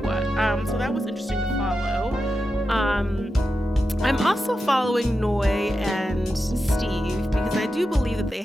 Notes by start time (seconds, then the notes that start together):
0.02 F#1 G#3 C#4 F4 F#4 A#4 C#5
0.47 muted nylon-string guitar stroke
0.67 G#3 C#4 F4 F#4 G#4 C5
0.76 C#5
0.87 A#3
1.28 F#1 F#5, muted nylon-string guitar stroke
1.50 C#4
1.70 F5
2.11 G#1 G#3 C#4 F4 F#4 A#4 C#5
2.54 G#1
2.66 C5
2.76 C#4
2.94 F1, muted nylon-string guitar stroke
3.18 A#3
3.35 E1 G#3 D#4 E4 F#4 B4, kick, closed hi-hat
3.76 muted nylon-string guitar stroke, kick, closed hi-hat
3.99 G#3 D#4 E4 F#4 A4, snare, closed hi-hat
4.09 B4
4.18 B3, finger snap, snare, closed hi-hat
4.60 muted nylon-string guitar stroke, snare, closed hi-hat
4.84 C#4
5.01 B1, closed hi-hat
5.42 G#3 D#4 E4 F#4 B4, kick, closed hi-hat
5.53 C#5
5.68 G#1, snare
5.84 finger snap, snare, closed hi-hat
6.09 E1 C#4
6.26 F1, muted nylon-string guitar stroke, closed hi-hat
6.51 B3
6.68 E1 G#3 D#4 E4 F#4 B4, kick, closed hi-hat
7.10 muted nylon-string guitar stroke, snare, closed hi-hat
7.32 G#3 D#4 E4 F#4 B4, kick
7.51 B3, finger snap, snare, closed hi-hat
7.93 F#1, muted nylon-string guitar stroke, kick, closed hi-hat
8.18 C#4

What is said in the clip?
what. Um, so that was interesting to follow. Um, I'm also following Noi and Steve because I do believe that they